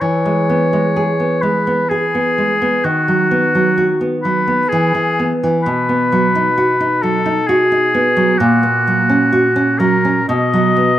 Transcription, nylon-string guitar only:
0.01 E3
0.26 G#3
0.49 B3
0.73 G#3
0.96 G#4
1.20 B3
1.43 G#3
1.67 B3
1.91 G#4
2.15 B3
2.38 G#3
2.62 B3
2.84 D#3
3.08 F#3
3.31 B3
3.55 F#3
3.78 F#4
4.01 B3
4.25 F#3
4.48 B3
4.72 E3
4.95 E3
5.19 B3
5.43 E3
5.66 B2
5.89 B3
6.12 F#3
6.35 D#4
6.58 F#4
6.80 D#4
7.03 F#3
7.26 D#4
7.49 F#4
7.72 D#4
7.94 B3
8.17 F#3
8.40 A#2
8.63 A#3
8.87 F#3
9.10 C#4
9.32 F#4
9.56 C#4
9.80 F#3
10.05 C#4
10.29 B2
10.53 F#3
10.77 B3

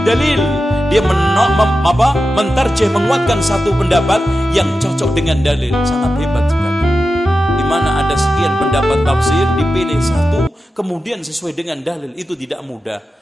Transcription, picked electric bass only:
Already playing: G2
0.14 F#1
0.37 G1
0.71 G1
1.04 D2
1.26 G2
1.48 D2
1.93 B1
2.15 C2
2.49 C2
2.81 G2
3.04 C3
3.27 G1
3.71 B1
3.93 C2
4.27 C2
4.60 G2
4.82 C3
5.05 G1
5.27 D2
5.48 C2
5.71 G1
6.04 G1
6.38 D2
6.59 G2
6.81 D2
7.15 muted picked electric bass stroke
7.26 F2
7.48 G1
7.82 G1
8.15 D2
8.37 G2
8.60 muted picked electric bass stroke
8.72 G1
8.93 D2
9.04 D#1
9.27 E1
9.60 G1
9.93 B1
10.04 D2
10.15 E2
10.38 B1

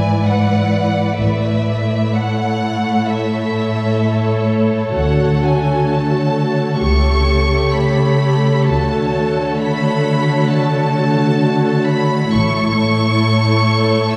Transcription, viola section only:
Already playing: E3 E4
1.18 A3 E4
4.96 F#4
6.80 A3 G4
8.69 F#4
12.31 A3 E4

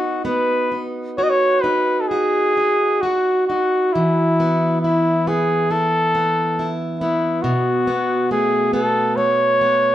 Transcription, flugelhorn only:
Already playing: F#4
0.25 B4
1.18 C#5
1.23 D#5
1.30 C#5
1.62 B4
2.01 A4
2.08 G#4
3.01 F#4
3.47 F#4
3.93 E4
4.81 E4
5.28 G#4
5.71 A4
7.00 E4
7.42 F#4
8.31 G#4
8.73 A4
9.16 C#5

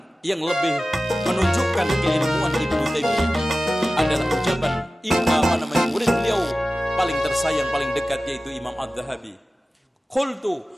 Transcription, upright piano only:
1.10 G#3 G#4 A#4
1.42 F3 F4 F5
1.74 G#3 G#4 A#4
2.06 D#3 D#4 D#5
2.22 D#3 D#4 D#5
2.55 G#3 G#4 A#4
2.71 D#3 D#4 D#5
3.03 G#3 G#4 A#4
3.35 D#3 D#4 D#5
3.67 F#3 F#4 A#4
3.99 D#3 D#4 D#5
4.31 F#3 F#4 A#4
4.63 F3 F4 F5
5.11 C4 F4 A4
5.27 C4 F4 A4
5.42 C4 F4 A4
5.75 C4 F4 A4
6.07 A#3 F4 G#4 A#4 C#5 F5

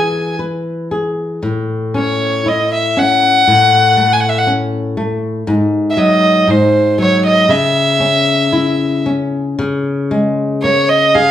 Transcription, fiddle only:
Already playing: G#5
1.96 C#5
2.48 D#5
2.73 E5
2.99 F#5
4.13 G#5
4.20 F#5
4.29 E5
4.38 F#5
5.90 E5
5.98 D#5
6.50 C5
6.99 C#5
7.25 D#5
7.50 E5
10.62 C#5
10.89 D#5
11.15 F5

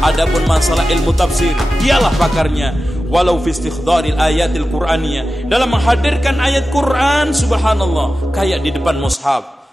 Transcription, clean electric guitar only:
0.05 A#4
0.26 F#4
0.56 F4
0.77 G#4
1.39 G#4
1.71 G#4
1.91 A#4
2.21 B4
9.04 C#5

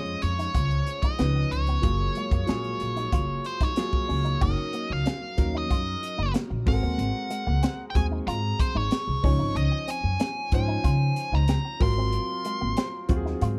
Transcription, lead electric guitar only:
Already playing: D#5
0.22 C#5
1.02 D#5
1.51 C#5
3.46 C5
3.63 C#5
4.42 D#5
4.93 F5
5.58 D#5
6.68 F#5
7.90 G5
7.96 G#5
8.28 A#5
8.60 C5
8.77 C#5
9.57 D#5
9.90 G#5
10.55 G#5
11.35 A#5
11.83 C6

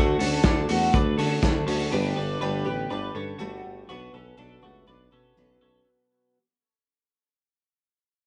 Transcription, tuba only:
Already playing: D2
0.20 D2
0.44 D2
0.69 E2
0.94 D2
1.19 D3
1.43 D2
1.67 D2
1.92 G1
2.17 G1
2.41 G1
2.66 A1
2.90 G1
3.15 G2
3.40 G1
3.64 G1
3.88 B1
4.13 B1
4.38 B1
4.63 C#2
4.88 B1
5.12 B2
5.37 B1
5.61 B1

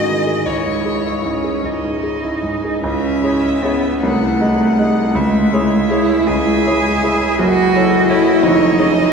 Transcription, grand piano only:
Already playing: G#2 D#3 F#4 G#4
0.07 D#3
0.27 G#4
0.46 C#2
0.66 G#2
0.85 G#4
1.05 E4
1.24 G#2
1.44 G#4
1.64 C#2
1.83 G#2
2.03 G#4
2.23 E4
2.43 G#2
2.64 G#4
2.83 C#2 C#3
3.23 E4 G#4 C#5
3.64 E4 G#4 C#5
4.03 C2 C3
4.41 D#4 G#4 D#5
4.79 D#4 G#4 D#5
5.15 C#2 C#3
5.53 E4 G#4 C#5
5.90 E4 G#4 C#5
6.29 C#2 C#3
6.67 E4 G#4 C#5
7.03 E4 G#4 C#5
7.39 F#1 F#2
7.75 E4 A4 C#5
8.10 E4 A4 C#5
8.43 F1 F2
8.79 C#4 G#4 C#5

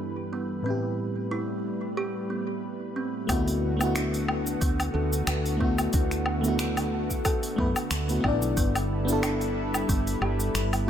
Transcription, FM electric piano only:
Already playing: G2 B3 D4 E4 A4
0.63 A2 B4
0.68 E4 G4
3.27 A3 B3 E4
3.31 F#4
3.77 A3 B3
3.82 E4 F#4
5.57 A3 B3
5.62 E4 F#4
6.41 A3 B3
6.46 E4 F#4
7.56 A3 B3 E4 B4
8.08 A3 B3 E4
8.12 F#4
8.21 B3 D4
8.26 E4 D5
9.05 B3 D4
9.10 E4 A4

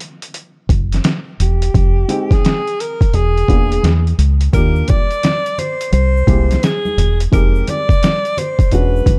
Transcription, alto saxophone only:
1.42 G4
2.34 G#4
2.81 A#4
3.15 G#4
4.54 A#4
4.89 D5
5.59 C5
5.94 C5
6.64 G#4
7.34 A#4
7.69 D5
8.39 C5
8.74 B4

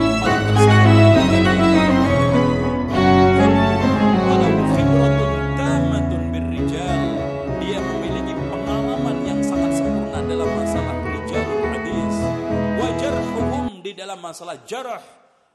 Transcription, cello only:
0.26 F#4
0.55 G#4
0.70 F#4
0.86 E4
1.15 D#4
1.30 E4
1.45 F#4
1.59 E4
1.75 D#4
1.90 C4
2.05 C#4
2.34 B3
2.93 F#3
3.38 G#3
3.53 A3
3.83 C4
3.99 G#3
4.13 F#3
4.44 E3
4.59 D#3
4.75 C#3
6.57 G#4
6.87 F#4
7.03 E4
7.17 C#4
7.48 D#4
7.78 F#4
7.93 E4
8.08 D#4
8.38 C#4
8.97 B3
9.26 C#4
9.85 G#3
10.15 G#4
10.45 F#4
10.60 E4
10.74 D#4
11.04 F#4
11.33 A4
11.49 G#4
11.63 F#4
11.93 E4
12.51 D#4
12.81 E4
13.40 B3

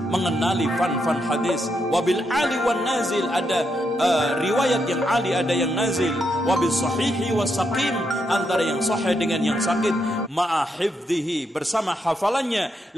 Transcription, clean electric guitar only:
Already playing: G2 A#3 D4 A4
0.65 A3 C4
0.70 F4 G4
2.42 A#3 C4
2.47 D4 F4
4.18 C3 A#3
4.22 D4 D#4 G4
5.95 G2 A#3
5.99 D4 F4 A4
7.71 A3 C4
7.77 F4 G4
9.48 A#3 C4
9.53 D4 F4

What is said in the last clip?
Mengenali fan-fan hadis. Wabil ali wan nazil. Ada uh, riwayat yang ali ada yang nazil. Wabil sahihi was saqim antara yang sahih dengan yang sakit. Ma'a hifdhihi bersama hafalannya.